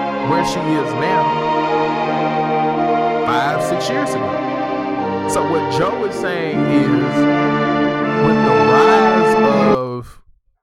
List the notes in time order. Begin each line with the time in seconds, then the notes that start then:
Already playing: C#2 C#3 F3 G#3 F4 C5 F5 G#5
0.02 F4
0.09 C#5
0.20 G#4 A#5
0.33 F4
0.40 C#5
0.55 D#2 D#3 F4 A#4 D#5
0.82 A#3
0.93 G#4 A#5
1.07 D#4
1.30 F4 A#4
1.55 A#4
1.67 G#5
1.79 D#4
2.03 D#3 C5 G5
2.28 A#3
2.40 A#4
2.52 D#4
2.75 F4 A#4 D#5 F5
3.02 A#4
3.26 D#4
3.50 C2 C3 G4 C5 D5 D#5
3.75 G3
3.87 C5
4.00 D4
4.23 D#4 G4 C5 D5 G5
4.50 C5
4.75 D4
4.99 G1 G2 G4 A#4 D5 A#5
5.26 D3
5.51 D4
5.76 C3 G4
6.02 D5
6.14 A#2
6.27 D4
6.51 D2 D3 F3 D4 F4 D5 F5
6.70 A3 D4 D5
6.89 F3 F4 D5 F5
7.08 A3 D4 D5 F5
7.27 D2 F3 F4 F5 D6
7.45 A3 D4 D5
7.64 F3 F4 D5 F5
7.83 A3 D4 F4 D5
8.03 D2 F3 A3 F4 A4 F5 A5
8.21 A3 D4 D5
8.39 F3 F4 D5 F5
8.58 A3 D4 D5 F5
8.77 D2 F3 F4 F5 D6
8.96 A3 D4 D5 F5
9.14 F3 F4 D5 F5
9.31 A3 D4 F4 D5
9.49 E2 E3 G#3 B3 E4 G#4 E5 G#5
9.67 G#3 D4 D5